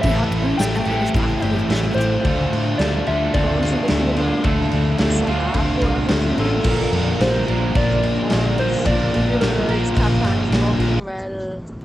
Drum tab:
CC |xxxxxxxx|xxxxxxxx|xxxxxxxx|xxxxxxxx|
SD |--o---o-|--o--oo-|--o--oo-|--o---o-|
BD |o---o---|o---o---|o---oo--|o---o---|

CC |xxxxxxxx|
SD |--o--oo-|
BD |o---o---|